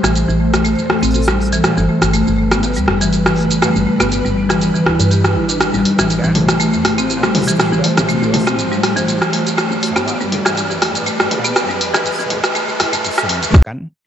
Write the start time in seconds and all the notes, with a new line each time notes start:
Already playing: A3 A4 C5, riser
0.03 A1 E3, cross-stick, closed hi-hat, shaker
0.15 closed hi-hat, shaker
0.28 A1 E3, shaker
0.40 A3
0.54 cross-stick, closed hi-hat, shaker
0.64 A3, closed hi-hat, shaker
0.79 shaker
0.89 A3, cross-stick
1.03 A1 C4, closed hi-hat, shaker
1.14 closed hi-hat, shaker
1.28 G3, cross-stick, shaker
1.52 E3, closed hi-hat, shaker
1.64 G3 B4, cross-stick, closed hi-hat, shaker
1.77 G1 E3, shaker
1.89 A3
2.02 G1, cross-stick, closed hi-hat, shaker
2.13 A3, closed hi-hat, shaker
2.27 G1, shaker
2.38 A3
2.51 B3, cross-stick, closed hi-hat, shaker
2.63 closed hi-hat, shaker
2.76 D2 G3, shaker
2.88 F1, cross-stick
3.01 G1 E3, closed hi-hat, shaker
3.13 closed hi-hat, shaker
3.26 E3, cross-stick, shaker
3.37 A3
3.51 closed hi-hat, shaker
3.62 A3, cross-stick, closed hi-hat, shaker
3.76 G1, shaker
3.87 A3
4.00 G1 B3, cross-stick, closed hi-hat, shaker
4.12 closed hi-hat, shaker
4.25 G1 G3, shaker
4.49 E3, cross-stick, closed hi-hat, shaker
4.61 closed hi-hat, shaker
4.74 E3, shaker
4.86 D1 E4, cross-stick
5.00 G2, closed hi-hat, shaker
5.11 G4, closed hi-hat, shaker
5.24 cross-stick, shaker
5.36 A1 E4
5.49 D4, closed hi-hat, shaker
5.61 A3 G4 C5, cross-stick, closed hi-hat, shaker
5.74 A1 G3, shaker
5.85 open hi-hat
5.98 A1 E3, cross-stick, closed hi-hat, shaker
6.10 closed hi-hat, shaker
6.24 A1 E3, shaker
6.35 A3, open hi-hat, mid tom
6.49 cross-stick, closed hi-hat, shaker
6.60 A3, closed hi-hat, shaker
6.73 E2, shaker
6.85 G1 A3, cross-stick, open hi-hat
6.98 A1 C4, closed hi-hat, shaker
7.10 closed hi-hat, shaker
7.23 G3, cross-stick, shaker
7.35 open hi-hat, mid tom
7.48 E3, closed hi-hat, shaker
7.60 cross-stick, closed hi-hat, shaker
7.72 A1 E3, shaker
7.84 A3, open hi-hat
7.97 A1, cross-stick, closed hi-hat, mid tom, shaker
8.09 A3, closed hi-hat, shaker
8.22 A1, shaker
8.33 A3, open hi-hat, mid tom
8.47 C4, cross-stick, closed hi-hat, shaker
8.59 closed hi-hat, shaker
8.72 G3, shaker
8.83 cross-stick, open hi-hat
8.96 A1 E3, closed hi-hat, shaker
9.08 closed hi-hat, shaker
9.21 E3, cross-stick, shaker
9.33 A3, open hi-hat
9.47 closed hi-hat, shaker
9.58 G3 A3 B4, cross-stick, closed hi-hat, shaker
9.70 G1, shaker
9.83 A3, open hi-hat
9.96 G1 B3, cross-stick, closed hi-hat, shaker
10.08 closed hi-hat, shaker
10.20 G1 G3, shaker
10.32 open hi-hat, mid tom
10.45 E3, cross-stick, closed hi-hat, shaker
10.57 closed hi-hat, shaker
10.70 D2 E3, shaker
10.82 F1 A3, cross-stick, open hi-hat
10.95 G1, closed hi-hat, shaker
11.06 A3, closed hi-hat, shaker
11.20 cross-stick, shaker
11.31 A3, open hi-hat, mid tom
11.44 B3, closed hi-hat, shaker
11.56 cross-stick, closed hi-hat, shaker
11.69 G1 G3, shaker
11.81 open hi-hat
11.94 G1 E3, cross-stick, closed hi-hat, mid tom, shaker
12.06 closed hi-hat, shaker
12.19 G1 E3, shaker
12.30 A3, open hi-hat, mid tom
12.44 cross-stick, closed hi-hat, shaker
12.55 A3, closed hi-hat, shaker
12.69 shaker
12.79 E4, cross-stick, open hi-hat
12.93 G1 A3, closed hi-hat, shaker
13.04 closed hi-hat, shaker
13.18 G3, cross-stick, shaker
13.29 G1, open hi-hat
13.43 A3, closed hi-hat, shaker
13.54 A3, kick, cross-stick, closed hi-hat, sub drop, shaker